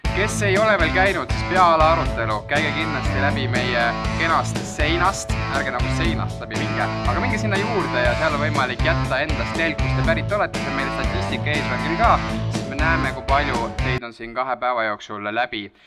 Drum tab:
CC |--------|--------|x-------|--------|
HH |xxxxxxxx|xxxxxxxx|-xxxxxxx|xxxxxxxx|
SD |--o---oo|--o---o-|--o---o-|--o---o-|
BD |o--o-o-o|o---o---|o--o-o-o|o---o---|

CC |x-------|--------|x-------|
HH |-xxxxxxx|xxxxxxxx|-xxxxxxx|
SD |--o---o-|--o---o-|--o---o-|
BD |o--o-o-o|o---o---|o--o-o-o|